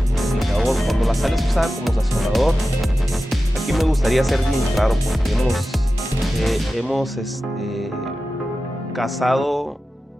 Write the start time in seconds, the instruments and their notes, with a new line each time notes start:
Already playing: analog synth pad C3 G#3 F4
0.07 wobble bass F1, closed hi-hat
0.17 synth stab G#3 C4 F4 G#4, open hi-hat, ride
0.31 synth stab G#3 C4 F4 G#4, closed hi-hat
0.41 wobble bass F2, synth bell F5, kick, snare, closed hi-hat, open hi-hat
0.55 synth bell F5, closed hi-hat
0.65 wobble bass F1, synth stab G#3 C4 F4 G#4, open hi-hat, ride
0.79 synth bell D#5
0.90 wobble bass F1, synth bell D#5, kick, closed hi-hat, ride
1.03 snare, closed hi-hat
1.14 open hi-hat, ride
1.28 wobble bass F1, synth bell F5, kick, snare
1.38 wobble bass F1, kick, snare, closed hi-hat, ride
1.52 closed hi-hat
1.62 synth stab G#3 C4 F4 G#4, open hi-hat, ride
1.76 closed hi-hat
1.87 synth stab G#3 C4 F4 G#4, kick, closed hi-hat, ride
2.00 closed hi-hat
2.11 wobble bass D#1, synth stab G#3 C4 F4 G#4, open hi-hat, ride
2.24 synth bell D#5, closed hi-hat
2.35 wobble bass F1, kick, snare, closed hi-hat, ride
2.48 wobble bass F1, snare, closed hi-hat, ride
2.59 snare, open hi-hat, ride
2.73 synth bell C5, snare, closed hi-hat, ride
2.84 wobble bass F1, kick, closed hi-hat, ride
2.96 snare, closed hi-hat
3.08 open hi-hat, ride
3.21 snare, closed hi-hat
3.31 kick, snare, closed hi-hat, ride
3.45 snare, closed hi-hat
3.55 synth stab G#3 C4 F4 G#4, snare, open hi-hat, ride
3.69 wobble bass G#1, snare
3.80 wobble bass F1, kick, closed hi-hat, ride
3.94 wobble bass F1, closed hi-hat
4.05 synth stab G#3 C4 F4 G#4, open hi-hat, ride
4.18 synth stab G#3 C4 F4 G#4, closed hi-hat
4.29 wobble bass F2, synth bell F5, kick, snare, closed hi-hat, open hi-hat
4.42 synth bell F5, closed hi-hat
4.53 wobble bass F1, synth stab G#3 C4 F4 G#4, snare, open hi-hat, ride
4.66 synth bell D#5, snare, ride
4.77 wobble bass F1, synth bell D#5, kick, snare, closed hi-hat, ride
4.91 snare, closed hi-hat
5.01 open hi-hat, ride
5.14 wobble bass F1, kick, snare
5.25 wobble bass F1, kick, snare, closed hi-hat, ride
5.39 synth bell C5, closed hi-hat
5.49 wobble bass F2, synth stab G#3 C4 F4 G#4, synth bell C5, snare, open hi-hat, ride
5.63 closed hi-hat
5.74 synth stab G#3 C4 F4 G#4, kick, closed hi-hat, ride
5.87 closed hi-hat
5.98 synth stab G#3 C4 F4 G#4, snare, open hi-hat, ride
6.05 snare, ride
6.11 wobble bass F1, snare, closed hi-hat, ride
6.17 snare, ride
6.22 snare, closed hi-hat, ride
6.35 wobble bass G#1, snare, closed hi-hat, ride
6.46 snare, open hi-hat, ride
6.60 snare, closed hi-hat
6.71 analog synth pad C3 G#3 F4, ambient pad F4, ride
6.84 ambient pad C5, snare
6.95 ride
7.08 snare
7.15 ambient pad F5
7.19 ride
7.33 snare
7.43 synth stab G#3 C4 F4 G#4, ride
7.47 ambient pad G#5
7.58 snare
7.68 ride
7.92 synth stab G#3 C4 F4 G#4, ride
8.05 synth stab G#3 C4 F4 G#4
8.15 open hi-hat
8.40 synth stab G#3 C4 F4 G#4, ride
8.65 ride
8.89 ride
9.02 snare
9.12 ride
9.37 synth stab G#3 C4 F4 G#4, snare, ride